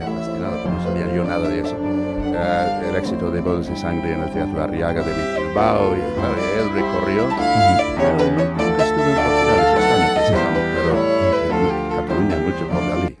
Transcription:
0.06 0.25 A1 medium
0.06 0.25 A2 medium
0.06 0.64 E4 medium
0.06 0.45 E5 medium
0.26 0.44 A3 soft
0.26 0.44 E4 soft
0.26 0.44 C5 soft
0.45 0.63 A3 soft
0.45 0.64 E4 soft
0.45 0.64 C5 medium
0.45 0.68 D5 medium
0.65 0.84 F1 medium
0.65 0.84 F2 medium
0.65 1.23 F4 medium
0.65 0.85 C5 medium
0.85 1.02 A3 medium
0.85 1.03 F4 soft
0.85 0.93 B4 medium
0.85 1.03 C5 medium
1.04 1.22 A3 soft
1.04 1.22 F4 soft
1.04 1.26 C5 medium
1.04 1.22 C5 soft
1.24 1.43 F#1 medium
1.24 1.43 F#2 medium
1.24 2.40 D4 medium
1.24 1.43 D5 medium
1.44 1.62 D4 soft
1.44 1.62 A4 soft
1.44 1.62 C5 soft
1.44 1.52 E5 medium
1.63 1.81 D4 medium
1.63 1.81 A4 soft
1.63 1.81 C5 medium
1.63 1.72 E5 medium
1.83 2.02 F#1 medium
1.83 2.02 F#2 medium
1.83 2.21 D5 medium
2.03 2.20 D4 soft
2.03 2.21 A4 soft
2.03 2.21 C5 medium
2.22 2.41 D4 soft
2.22 2.41 A4 soft
2.22 2.41 C5 soft
2.22 2.32 F#5 medium
2.34 2.43 A5 medium
2.42 2.62 G1 medium
2.42 2.62 G2 medium
2.42 3.06 D4 medium
2.42 2.82 F5 medium
2.63 2.82 D4 soft
2.63 2.82 G4 soft
2.63 2.82 B4 soft
2.83 3.03 D4 soft
2.83 3.03 G4 soft
2.83 3.03 B4 soft
2.83 3.06 D5 medium
3.04 3.25 A1 medium
3.04 3.25 A2 medium
3.04 3.67 C4 medium
3.04 3.38 C5 medium
3.25 3.44 C4 soft
3.25 3.45 E4 soft
3.25 3.45 C5 soft
3.37 3.46 D5 medium
3.46 3.66 C4 soft
3.46 3.66 E4 soft
3.46 3.66 C5 soft
3.46 3.54 E5 medium
3.68 3.89 G1 soft
3.68 3.89 G2 medium
3.68 4.28 E4 medium
3.68 4.74 G5 medium
3.90 4.09 C4 soft
3.90 4.10 E4 soft
3.90 4.10 C5 soft
4.12 4.31 C4 soft
4.12 4.31 E4 soft
4.12 4.32 C5 soft
4.33 4.54 G1 medium
4.33 4.54 G2 medium
4.33 4.54 D4 medium
4.55 4.74 B3 soft
4.55 4.75 D4 soft
4.55 4.63 E4 medium
4.55 4.75 D5 soft
4.76 4.95 B3 soft
4.76 4.95 D4 soft
4.76 4.84 F4 medium
4.76 4.96 D5 soft
4.88 4.92 G5 medium
4.95 5.55 C2 medium
4.95 5.56 C4 soft
4.95 5.56 E4 soft
4.95 5.59 G4 medium
4.95 5.56 C5 soft
4.95 5.39 E5 loud
5.38 5.59 C5 medium
5.56 6.16 D2 medium
5.56 6.16 B3 medium
5.56 6.16 F4 medium
5.56 6.17 F4 medium
5.56 5.77 B4 loud
5.56 6.16 F5 medium
5.78 5.97 A4 medium
5.98 6.20 B4 medium
6.16 6.76 C2 medium
6.16 6.76 E4 medium
6.16 8.00 E4 loud
6.16 6.77 G4 medium
6.16 6.77 C5 soft
6.16 6.38 C5 loud
6.39 6.58 D5 loud
6.59 6.67 D5 loud
6.77 7.37 C2 medium
6.77 7.37 E4 medium
6.77 7.37 G4 medium
6.77 7.37 C5 medium
6.77 7.18 C5 loud
7.18 7.23 E5 loud
7.30 7.34 A5 loud
7.37 7.96 D2 medium
7.37 7.96 D4 medium
7.37 7.96 F4 medium
7.37 7.97 A4 medium
7.37 7.80 F5 loud
7.79 7.98 D5 loud
7.96 8.56 E2 loud
7.96 8.56 C#4 medium
7.96 8.57 C#4 medium
7.96 8.56 E4 medium
7.96 8.56 G4 medium
7.96 8.07 C#5 loud
8.19 8.27 B4 loud
8.38 8.46 C#5 loud
8.57 9.15 D2 medium
8.57 9.15 A3 medium
8.57 9.15 F4 medium
8.57 10.31 A4 loud
8.57 9.16 A4 medium
8.57 8.67 D5 loud
8.79 8.87 E5 loud
8.99 9.19 E5 loud
9.16 9.74 D2 loud
9.16 9.74 A3 medium
9.16 9.74 F4 medium
9.16 9.75 A4 medium
9.16 9.59 D5 loud
9.58 9.67 F5 loud
9.75 10.32 B1 medium
9.75 10.32 A3 medium
9.75 10.33 D#4 medium
9.75 10.33 B4 medium
9.75 10.17 F#5 loud
10.16 10.34 D#5 loud
10.33 10.90 E2 medium
10.33 10.90 G3 medium
10.33 10.90 E4 medium
10.33 10.95 G4 loud
10.33 10.91 B4 medium
10.33 10.42 C5 loud
10.55 10.62 B4 loud
10.74 10.93 C5 loud
10.91 11.49 A2 medium
10.91 11.49 G3 medium
10.91 11.49 E4 medium
10.91 11.54 E4 loud
10.91 11.49 A4 medium
10.91 11.34 C#5 loud
11.32 11.53 B4 loud
11.50 12.08 D2 medium
11.50 12.08 F3 medium
11.50 12.08 F4 medium
11.50 12.10 F4 medium
11.50 12.08 A4 medium
11.50 11.72 A4 loud
11.71 11.89 G4 loud
11.90 11.98 A4 medium
12.08 12.69 E2 medium
12.08 12.69 G3 medium
12.08 12.69 E4 medium
12.08 12.70 G4 medium
12.08 12.70 G4 loud
12.08 12.17 C5 loud
12.30 12.38 E5 medium
12.51 12.70 C5 medium
12.70 13.08 F2 medium
12.70 13.08 A3 medium
12.70 13.08 D4 medium
12.70 13.08 F4 medium
12.70 13.08 D5 loud

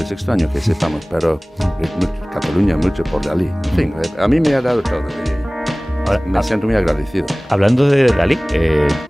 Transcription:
0.00 1.55 G#3 medium
0.00 1.57 D#4 medium
0.00 1.59 G4 medium
0.21 0.38 F2 medium
0.39 0.59 C2 medium
0.39 closed hi-hat medium
0.80 snare loud
0.80 closed hi-hat medium
1.02 closed hi-hat soft
1.21 closed hi-hat medium
1.42 closed hi-hat soft
1.60 1.80 F1 loud
1.60 2.18 G#3 medium
1.60 2.18 D#4 medium
1.60 2.19 G4 medium
1.60 kick loud
1.60 closed hi-hat medium
1.84 snare medium
2.01 2.21 D#1 medium
2.01 closed hi-hat medium
2.21 4.80 G#3 medium
2.21 4.82 D#4 medium
2.28 4.84 G4 loud
2.42 snare loud
2.42 closed hi-hat medium
2.63 2.99 F1 medium
2.63 kick medium
2.82 kick medium
2.82 closed hi-hat medium
3.05 3.22 D#1 loud
3.05 snare soft
3.23 closed hi-hat medium
3.46 3.62 F2 medium
3.64 3.83 C2 medium
3.64 snare soft
3.64 closed hi-hat medium
4.04 closed hi-hat medium
4.26 kick medium
4.45 snare loud
4.45 closed hi-hat medium
4.68 snare soft
4.85 5.05 C2 loud
4.85 5.42 A#3 medium
4.85 5.43 D4 medium
4.85 5.44 D#4 medium
4.85 kick loud
4.85 closed hi-hat medium
5.09 snare soft
5.26 5.45 A#1 loud
5.26 kick medium
5.26 closed hi-hat medium
5.45 8.04 A#3 medium
5.45 8.05 D4 medium
5.51 8.07 D#4 medium
5.66 snare loud
5.66 closed hi-hat medium
5.88 6.24 C2 loud
6.06 kick medium
6.06 closed hi-hat medium
6.29 6.46 A#1 loud
6.47 closed hi-hat medium
6.69 6.86 G1 medium
6.88 7.07 G1 medium
6.88 closed hi-hat medium
7.28 snare loud
7.28 closed hi-hat medium
7.50 closed hi-hat soft
7.68 closed hi-hat medium
7.90 closed hi-hat soft
8.08 8.29 C2 loud
8.08 8.67 A#3 medium
8.08 8.67 D4 medium
8.08 kick loud
8.08 closed hi-hat medium
8.13 8.68 D#4 medium
8.31 snare medium
8.49 8.69 A#1 medium
8.49 closed hi-hat medium
8.69 9.07 A#3 medium
8.69 9.07 D4 medium
8.76 9.07 D#4 medium
8.89 snare loud
8.89 closed hi-hat medium

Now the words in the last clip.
es extraño que sepamos, pero mucho- Cataluña mucho por Dalí. En fin, eh, a mí me ha dado todo y me siento muy agradecido. Hablando de Dalí, eh,